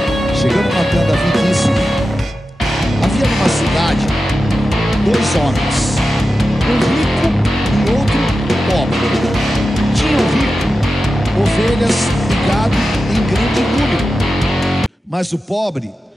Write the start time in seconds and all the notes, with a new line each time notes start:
Already playing: C#5
0.07 C#1 C#2 G#2, kick, open hi-hat
0.28 C#2 G#2, kick, open hi-hat
0.49 C#1 C#2 G#2 B4, snare, open hi-hat
0.70 C#1 C#2 G#2 C#3 C#5, snare, open hi-hat
0.92 C#1 C#2 G#2, kick, open hi-hat
1.13 C#1 C#2 G#2 C#3 D5, kick, open hi-hat
1.33 C#1 C#2 G#2 C#5, snare, open hi-hat
1.55 C#1 C#2 G#2, open hi-hat
1.76 C#1 C#2 G#2 C#3, kick, open hi-hat
1.98 C#1 C#2 G#2, kick, open hi-hat
2.19 kick, crash
2.60 C#1 C#2 G#2 C#3, kick, crash
2.82 C#1 C#2 G#2, kick, ride
3.03 C#1 C#2 G#2, kick, ride
3.24 D1 D2 A2 D3, kick, crash
3.46 snare
3.66 F1 F2 C3 F3, kick, ride
3.88 C#1 C#2 G#2, kick, ride
4.08 F#1 F#2 C#3 F#3, kick, ride
4.29 C#1 C#2 G#2, kick, ride
4.50 C#1 C#2 G#2, kick, ride
4.71 A1 A2 E3 A3, kick, ride
4.93 C#1 C#2 G#2, kick, ride
5.14 F1 F2 C3 F3, snare, ride
5.35 C#1 C#2 G#2, kick, ride
5.55 C#1 C#2 G#2 C#3, kick, ride
5.76 C#1 C#2 G#2, kick, ride
5.97 C#1 C#2 G#2 C#3, kick, crash
6.18 C#1 C#2 G#2, kick, ride
6.40 C#1 C#2 G#2, kick, ride
6.61 D1 D2 A2 D3, kick, ride
6.82 snare, ride
7.02 F1 F2 C3 F3, kick, ride
7.24 C#1 C#2 G#2, kick, ride
7.44 F#1 F#2 C#3 F#3, kick, ride
7.66 C#1 C#2 G#2, kick, ride
7.87 C#1 C#2 G#2, kick, ride
8.08 A1 A2 E3 A3, kick, ride
8.28 C#1 C#2 G#2, kick, ride
8.50 F1 F2 C3 F3, snare, ride
8.70 C#1 C#2 G#2, kick, ride
8.92 C#1 C#2 G#2 C#3, snare
9.03 snare
9.13 C#1 C#2 G#2, snare
9.23 snare
9.34 C#1 C#2 G#2 C#3, kick, crash
9.55 C#1 C#2 G#2, kick, ride
9.76 C#1 C#2 G#2, kick, ride
9.97 D1 D2 A2 D3, kick, snare, ride
10.19 snare, ride
10.40 F1 F2 C3 F3, kick, ride
10.61 C#1 C#2 G#2, kick, ride
10.82 F#1 F#2 C#3 F#3, kick, ride
11.04 C#1 C#2 G#2, kick, ride
11.25 C#1 C#2 G#2, kick, ride
11.46 A1 A2 E3 A3, kick, ride
11.67 C#1 C#2 G#2, kick, ride
11.88 F1 F2 C3 F3, snare, ride
12.09 C#1 C#2 G#2, kick, ride
12.30 C#1 C#2 G#2 C#3, kick, ride
12.51 C#1 C#2 G#2, kick, ride
12.72 C#1 C#2 G#2 C#3, kick, crash
12.94 C#1 C#2 G#2, kick, ride
13.15 C#1 C#2 G#2, kick, ride
13.35 D1 D2 A2 D3, kick, ride
13.57 snare, ride
13.78 F1 F2 C3 F3, kick, ride
13.99 C#1 C#2 G#2, kick, ride
14.20 F#1 F#2 C#3 F#3, kick, ride
14.41 F#1 F#2 C#3 F#3, kick, ride
14.62 ride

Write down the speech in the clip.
Chegando Natan a Davi, disse-lhe: Havia numa cidade dois homens, um rico e outro pobre. Tinha o rico ovelhas e gado em grande número, mas o pobre